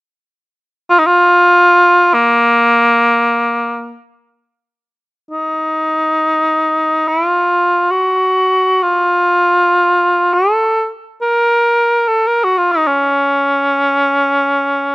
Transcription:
0.90 F4
0.99 D#4
1.06 F4
2.14 A#3
5.31 D#4
7.08 E4
7.27 F4
7.91 F#4
8.83 F4
10.34 A4
11.22 A#4
12.08 A4
12.27 A#4
12.44 F#4
12.58 F4
12.72 D#4
12.87 C#4

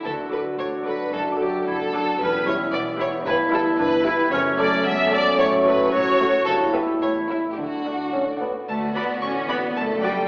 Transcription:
Already playing: D4 A4
0.04 D2 D3 D4 F#4 A4
0.22 D4
0.31 F#3 A4 B4 D6
0.41 A4
0.58 A1 A2 F#4 C#5 D5
0.77 A4
0.86 F#3 A4 B4 D6
0.95 F#4
1.13 F#1 F#2 A4
1.32 D4
1.40 F#3 G4 A4 D6
1.49 A4
1.66 F#1 F#2 E4 A4 D5
1.84 A4
1.93 F#3 D4 A4 D6
2.03 F#4
2.18 E1 E2 B3 C#4 G4 B4
2.39 B3
2.47 G3 E4 C#5 B5
2.56 E5
2.72 B1 B2 B3 B4 D5
2.91 E5
2.99 G3 E4 C#5 B5
3.09 G4
3.26 G1 G2 E4 B4
3.44 B3
3.53 G3 E4 A4 B5
3.62 E5
3.79 G1 G2 D4 B4
3.98 E5
4.05 G3 E4 B5
4.16 G4
4.32 F#1 F#2 A3 C#4 C#5
4.51 A3
4.59 A3 A4 D5 A5
4.68 C#5
4.85 C#2 B3 A4 E5
5.03 C#5
5.12 A3 A4 D5 A5
5.22 A4
5.39 A1 A2 F#3 A3 C#5
5.57 A3
5.66 A3 F#4 B4 A5
5.75 C#5
5.92 A1 A2 F#4 A4 C#5
6.20 A3 F#4 A5
6.28 F#4
6.46 G1 G2 G3 E4 A4
6.64 B3
6.74 B3 G4 B4 E5
6.82 G4 E5
7.00 A1 A2 A3 E4 C#5
7.20 A3
7.29 A3 E4 E5
7.38 E4 E5
7.51 G4
7.57 D2 D3 D4 F#4
7.76 A3
7.86 A3 D4 F#5
7.94 D5
8.12 A1 A2 C#4 A4
8.32 D5
8.41 A3 B3 D4 F#5
8.51 F#4
8.67 D2 D3 A3 F#4 A5
8.87 A3
8.94 B3 F#4 D5 B5
9.04 F#4
9.21 A1 C#4 D5 C#6
9.39 F#4
9.49 B3 F#4 D5 B5
9.57 D4
9.75 F#1 F#2 A3 A4 A5
9.93 A3
10.02 G3 F#4 D5 G5
10.11 F#4

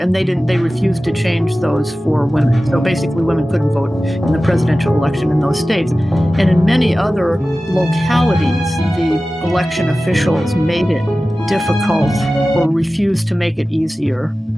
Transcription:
0.36 B1
0.70 B2
1.06 G#4
1.40 F#4
1.73 G#4
2.06 B2
2.35 B1
2.67 F#2
2.97 A4
3.28 G#4
3.60 A4
3.91 F#2
4.23 E2
4.53 B2
4.86 G#4
5.17 F#4
5.48 G#4
5.81 B2
6.12 E2
6.43 E3
6.77 A4
7.09 G#4
7.43 A4 A5
7.80 E3
8.13 E2 G#5
8.44 B3
8.78 E4 F#5
9.11 G#4
9.44 E4 E5
9.77 B2
10.12 G#2 B4
10.44 B3
10.76 E4
11.07 G#4
11.39 E4 G#5
11.70 G#3
12.02 C#2 F#5
12.35 C#4

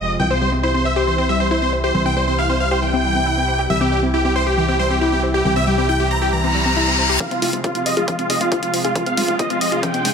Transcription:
Already playing: F1 D#5
0.09 C3 F3 G#3 F4
0.20 C2 C3 E3 G3 E4 G5
0.31 C4 C5
0.41 C3 E3 G3 E4 C5
0.52 C4
0.63 C3 E3 G3 E4 C5
0.74 C3 E3 G3 C4 E4 C5
0.85 C5 E5
0.96 C3 E3 G3 E4 G4 C5
1.07 C3 E3 G3 E4 C5
1.18 C4 C5
1.29 C3 E3 G3 E4 E5
1.40 C4 C5
1.51 C3 E3 G3 E4 C5
1.62 C3 E3 G3 C4 E4 C5
1.73 C5
1.84 C3 E3 G3 E4 G4 C5
1.95 C2 C3 E3 G3 E4 C5
2.06 C4 G5
2.17 C3 E3 G3 E4 C5
2.28 C4 C5
2.38 C3 E3 G3 E4 F5
2.49 C3 E3 G3 C4 E4 C5
2.60 C5 F5
2.71 C3 E3 G3 E4 G4 C5
2.82 C3 E3 G3 E4 G5
2.93 C4
3.04 C3 E3 G3 E4
3.15 C4
3.26 C3 E3 G3 E4
3.37 C3 E3 G3 C4 E4
3.48 C5
3.59 C3 E3 G3 E4 G4
3.70 C2 C3 E3 G3 E4 E5
3.81 C4 G4
3.92 C3 E3 G3 E4 G4
4.03 C4
4.14 C3 E3 G3 E4 G4
4.25 C3 E3 G3 C4 E4 G4
4.36 C5
4.47 C3 E3 G3 E4 G4
4.57 C3 E3 G3 E4 G4
4.68 C4 G4
4.79 C3 E3 G3 E4 C5
4.90 C4 G4
5.01 C3 E3 G3 E4 G4
5.12 C3 E3 G3 C4 E4 G4
5.23 C5
5.34 C3 E3 G3 E4 G4
5.45 C2 C3 E3 G3 E4 G4
5.56 C4 E5
5.67 C3 E3 G3 E4 G4
5.78 C4 G4
5.89 C3 E3 G3 E4 G5
6.00 C3 E3 G3 C4 E4 G4
6.11 C5 A#5
6.22 C3 E3 G3 E4 G4
6.33 C3 E3 G3 E4 A#5, reverse cymbal
6.44 C4
6.55 C3 E3 G3 E4
6.66 C4
6.77 C3 E3 G3 E4
6.87 C3 E3 G3 C4 E4
6.98 C5
7.09 C3 E3 G3 E4 G4
7.20 C3 F3 G#3 F4 F5, kick, closed hi-hat, riser
7.31 C4 F4, closed hi-hat
7.42 F1 C3 F3 G#3 F4, open hi-hat
7.53 F1 C4, closed hi-hat
7.64 C3 F3 G#3 F4, kick, closed hi-hat
7.75 F1 C3 F3 G#3 C4 F4, closed hi-hat
7.86 C5 D#5, open hi-hat
7.97 F1 C3 F3 G#3 F4 G#4, closed hi-hat
8.08 C3 F3 G#3 F4, kick, closed hi-hat
8.19 C4 F4, closed hi-hat
8.30 F1 C3 F3 G#3 F4 D#5, open hi-hat
8.41 F1 C4 F4, closed hi-hat
8.52 C3 F3 G#3 F4, kick, closed hi-hat
8.63 F1 C3 F3 G#3 C4 F4, closed hi-hat
8.74 C5, open hi-hat
8.84 F1 C3 F3 G#3 F4 G#4, closed hi-hat
8.95 C3 F3 G#3 F4, kick, closed hi-hat
9.06 C4 F5, closed hi-hat
9.17 F1 C3 F3 G#3 F4, open hi-hat
9.28 F1 C4 F4, closed hi-hat
9.39 C3 F3 G#3 F4 D#5, kick, closed hi-hat
9.50 F1 C3 F3 G#3 C4 F4, closed hi-hat
9.61 C5 D#5, open hi-hat
9.72 F1 C3 F3 G#3 F4 G#4, closed hi-hat
9.83 C3 F3 G#3 F4 G5, kick, closed hi-hat
9.94 C4, closed hi-hat
10.05 F1 C3 F3 G#3 F4, open hi-hat

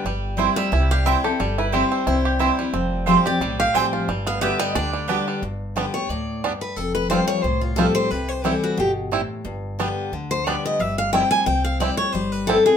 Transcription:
Already playing: G4
0.05 G1 G3
0.37 G3 C4 E4 C5 G5
0.56 G3 E5
0.72 C2 C4 E4
0.91 G4 F5
1.05 G3 C4 E4 C5 G5
1.24 C4 E4 G4 A4
1.40 G1 G3
1.58 E4 B4
1.72 G3 C4 E4 C5 G5
1.92 C4
2.07 C2 C4 E4
2.25 G4
2.39 G3 C4 E4 C5 G5
2.59 G3 C4 E4
2.73 F1 F2 C4
3.06 F3 G3 A3 C4 F4 G4 C5 G5
3.25 C4 G4 D5
3.40 B1 A2 G3
3.60 G4 F5
3.74 A1 F3 G3 A3 C4 F4 G4 C5 G5
3.93 F4
4.08 G1 G2 G3
4.27 B3 F5
4.41 D3 G3 B3 G4 D5 E5 G5
4.59 G3 D#5
4.75 D2 D3 D4 D5
4.93 G3
5.08 D3 G3 B3 D4 G4 D5 G5
5.28 G3
5.42 G1 G2
5.76 D3 G3 B3 D4 G4
5.94 B3 G4 C#5
6.09 D2 A2 D5
6.44 G2 G3 B3 D4
6.61 B4
6.76 F1 F2 A4
6.95 B4
7.10 F3 G3 C4 F4 G4 C5
7.28 C#5
7.43 C2 A2 C5
7.61 F4
7.76 F3 G3 C4 F4 G4 A4
7.95 C5
8.11 C2 C3 B4
8.29 C5
8.44 E3 G3 C4 E4 A4
8.64 F#4
8.78 G1 B2 G4
9.11 A2 G3 C4 E4
9.45 G1 G2
9.79 D3 G3 B3 D4 G4
10.12 D2 D3
10.31 C5
10.46 D3 G3 B3 D4 G4 D5
10.65 D#5
10.80 G1 G3 E5
10.98 F5
11.13 G3 C4 E4 G5
11.31 G#5
11.46 C2 C4 G5
11.64 F5
11.80 G3 C4 E4 D5
11.97 C#5
12.12 G1 G3 C5
12.32 B4
12.47 G3 C4 E4 A4
12.66 C4 E4 G#4

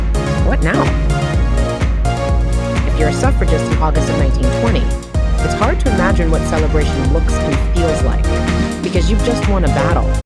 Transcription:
0.15 C#2 D#3 G#3 C#4 F4 D#5, open hi-hat
0.26 C#2 D#3 G#3 C#4 F4 C#5, closed hi-hat
0.38 kick, closed hi-hat
0.50 closed hi-hat
0.62 open hi-hat
0.74 C#2 D#3 G#3 C#4 F4 D#5, clap, closed hi-hat
0.86 kick, clap, closed hi-hat
1.10 C#2 D#3 G#3 C#4 F4 F5, open hi-hat
1.22 C#2 D#3 G#3 C#4 F4 D#5, closed hi-hat
1.34 A#1 F3 A#3 C#4 G#4 C#5, kick, closed hi-hat
1.57 A#1 F3 A#3 C#4 G#4 D#5, open hi-hat
1.69 closed hi-hat
1.81 kick, clap, closed hi-hat
2.05 A#1 F3 A#3 C#4 G#4 F5, open hi-hat
2.17 A#1 F3 A#3 C#4 G#4 C#5, closed hi-hat
2.29 kick, closed hi-hat
2.41 closed hi-hat
2.53 open hi-hat
2.64 closed hi-hat
2.76 kick, clap, closed hi-hat
2.88 A#1 F3 A#3 C#4 G#4 D#5
3.00 A#1 F3 A#3 C#4 G#4 F5, open hi-hat
3.12 closed hi-hat
3.24 kick, closed hi-hat
3.48 A#1 F3 A#3 C#4 G#4 C#5, open hi-hat
3.60 closed hi-hat
3.72 kick, clap, closed hi-hat
3.95 A#1 F3 A#3 C#4 G#4 D#5, open hi-hat
4.07 A#1 F3 A#3 C#4 G#4 C#5, closed hi-hat
4.19 kick, closed hi-hat
4.31 closed hi-hat
4.43 A#1 F3 A#3 C#4 G#4 C#5, open hi-hat
4.55 clap, closed hi-hat
4.67 A#1 F3 A#3 C#4 G#4 C#5, kick, clap, closed hi-hat
4.91 open hi-hat
5.03 closed hi-hat
5.14 D#1 F3 A#3 D#4 G4 D#5, kick, closed hi-hat
5.38 D#1 F3 A#3 D#4 G4 F5, open hi-hat
5.50 closed hi-hat
5.62 kick, clap, closed hi-hat
5.86 D#1 F3 A#3 D#4 G4 G5, open hi-hat
5.98 D#1 F3 A#3 D#4 G4 D#5, closed hi-hat
6.10 kick, closed hi-hat
6.22 closed hi-hat
6.34 open hi-hat
6.45 closed hi-hat
6.57 kick, clap, closed hi-hat
6.69 D#1 F3 A#3 D#4 G4 F5
6.81 D#1 F3 A#3 D#4 G4 G5, open hi-hat
6.93 closed hi-hat
7.05 kick, closed hi-hat
7.17 closed hi-hat
7.29 D#1 F3 A#3 D#4 G4 D#5, open hi-hat
7.41 closed hi-hat
7.53 kick, clap, closed hi-hat
7.64 closed hi-hat
7.76 D#1 F3 A#3 D#4 G4 F5, open hi-hat
7.88 D#1 F3 A#3 D#4 G4 D#5, closed hi-hat
8.00 kick, closed hi-hat
8.12 closed hi-hat
8.24 D#1 F3 A#3 D#4 G4 D#5, open hi-hat
8.36 clap, closed hi-hat
8.48 D#1 F3 A#3 D#4 G4 D#5, snare, clap, closed hi-hat
8.60 snare, closed hi-hat
8.72 open hi-hat
8.84 snare, closed hi-hat
8.95 G#1 D#3 G#3 C4 G#4 C5, kick, closed hi-hat
9.19 G#1 D#3 G#3 C4 G#4 D#5, open hi-hat
9.31 closed hi-hat
9.43 kick, clap, closed hi-hat
9.67 G#1 D#3 G#3 C4 G#4 F5, open hi-hat
9.79 G#1 D#3 G#3 C4 G#4 C5, closed hi-hat
9.91 kick, closed hi-hat
10.03 closed hi-hat
10.14 open hi-hat

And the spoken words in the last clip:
What now? If you're a suffragist in August of 1920, it's hard to imagine what celebration looks and feels like because you've just won a battle.